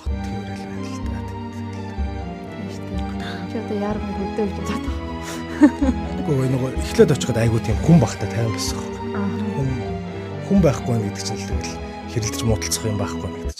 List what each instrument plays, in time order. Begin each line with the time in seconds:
0.05 double bass section G2, cello section G3, viola section A#3 D4, french horn section A#3 D4, violin section G4 A#4 G5, taiko
0.31 viola section G3 A#3, violin section G4 A#4
0.54 double bass section G2, viola section A#3 D4, violin section G4 A#4
0.78 viola section G3 A#3, cello section C4, violin section C6
0.82 violin section G4 A#4
1.02 double bass section G2, cello section A#3, viola section A#3 D4, violin section G4 A#4 A#5, taiko
1.27 viola section G3 A#3, violin section G4 A#4
1.51 double bass section G2, viola section A#3 D4, violin section G4 A#4
1.75 viola section G3 A#3, cello section A3, violin section G4 A#4 A5
1.97 double bass section G2, cello section G3, viola section A#3 D4, violin section G4 A#4 G5, taiko
2.21 cello section F3, viola section G3 A#3, violin section G4 A#4 F5
2.47 double bass section G2, cello section E3, viola section A#3 D4, violin section G4 A#4 E5
2.70 cello section D3, viola section G3 A#3, violin section G4 A#4 D5
2.93 double bass section G2, cello section G3, viola section A#3 D4, violin section G4 A#4 G5, taiko
3.18 cello section F3, viola section G3 A#3, violin section G4 A#4 F5
3.42 double bass section G2, cello section G3, viola section A#3 D4, violin section G4 A#4 G5
3.68 viola section G3 A#3, violin section G4 A#4
3.90 double bass section E2, cello section G#3, viola section G#3 E4, french horn section B3 E4, violin section B4 G#5, taiko
4.15 viola section B3 G#4, violin section G#4 E5
4.39 double bass section E2, viola section G#3 E4, violin section B4
4.62 viola section B3 G#4, cello section C#4, violin section G#4 E5 C#6
4.86 double bass section E2, viola section G#3 E4, cello section B3, violin section B4 B5, taiko
5.10 viola section B3 G#4, violin section G#4 E5
5.33 double bass section E2, viola section G#3 E4, violin section B4
5.56 cello section A#3, viola section B3 G#4, violin section G#4 E5 A#5
5.81 double bass section E2, cello section G#3, viola section G#3 E4, violin section B4 G#5, taiko
6.04 cello section F#3, viola section B3 G#4, violin section G#4 E5 F#5
6.28 double bass section E2, cello section E3, viola section G#3 E4, violin section B4 E5
6.51 cello section D#3, viola section B3 G#4, violin section G#4 D#5 E5
6.75 double bass section E2, viola section G#3 E4, cello section G#3, violin section B4 G#5, taiko
7.00 cello section F#3, viola section B3 G#4, violin section G#4 E5 F#5, taiko mid
7.23 double bass section E2, viola section G#3 E4, cello section G#3, violin section B4 G#5, taiko high
7.48 viola section B3 G#4, violin section G#4 E5, taiko low
7.71 double bass section G2, cello section G3, viola section A#3 D4, french horn section A#3 G4, violin section G4 A#4 G5, taiko
7.95 viola section G3 A#3, violin section G4 A#4
8.18 double bass section G2, viola section A#3 D4, violin section G4 A#4
8.42 viola section G3 A#3, cello section C4, violin section G4 A#4 C6
8.65 double bass section G2, viola section A#3 D4, cello section A#3, violin section G4 A#4 A#5, taiko
8.91 viola section G3 A#3, violin section G4 A#4
9.14 double bass section G2, viola section A#3 D4, violin section G4 A#4
9.39 viola section G3 A#3, cello section A3, violin section G4 A#4 A5
9.62 double bass section G2, cello section G3, viola section A#3 D4, violin section G4 A#4 G5, taiko
9.85 cello section F3, viola section G3 A#3, violin section G4 A#4 F5
10.09 double bass section G2, cello section E3, viola section A#3 D4, violin section G4 A#4 E5
10.33 cello section D3, viola section G3 A#3, violin section G4 A#4 D5
10.58 double bass section G2, cello section G3, viola section A#3 D4, violin section G4 A#4 G5, taiko
10.81 cello section F3, viola section G3 A#3, violin section G4 A#4 F5
11.03 double bass section G2, cello section G3, viola section A#3 D4, violin section G4 G5
11.08 violin section A#4
11.29 viola section G3 A#3, violin section G4 A#4
11.51 double bass section E2, cello section G#3, viola section B3 E4, french horn section B3 G#4, violin section B4 G#5, taiko
11.77 viola section G#3 B3, violin section G#4 E5
12.00 double bass section E2, viola section B3 E4, violin section B4
12.24 viola section G#3 B3, cello section C#4, violin section G#4 E5 C#6
12.47 double bass section E2, cello section B3, viola section B3 E4, violin section B5, taiko
12.52 violin section B4
12.73 viola section G#3 B3, violin section G#4 E5
12.97 double bass section E2, viola section B3 E4, violin section B4
13.20 viola section G#3 B3, violin section G#4 E5
13.44 double bass section E2, cello section E3, viola section B3 E4, violin section B4 E5, taiko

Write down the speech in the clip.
хот хэврэл байна л да. Тийм шүү дээ. Чи одоо яармыг хөдөө гэж бодоод байгаа. Гэхдээ нөгөө эхлээд очиход айгуу тийм хүн бахта 50 байсан хэрэг. Хүн хүн байхгүй нэ гэдэг чинь л тэгэл хэрэлдэж муудалцах юм байхгүй нэ гэдэг